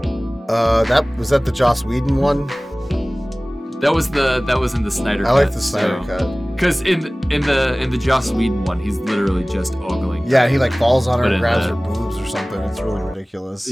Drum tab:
HH |----------------|x-x-x-xxx-x-x-x-|x-x-x-xxx-x-x-x-|x-x-x-x-x-x-x-x-|
CP |----x-------x---|----x-------x---|----x-------x---|----x-------x---|
BD |o--o---o--o---o-|---o--oo--o---o-|---o---o--o--o--|----------------|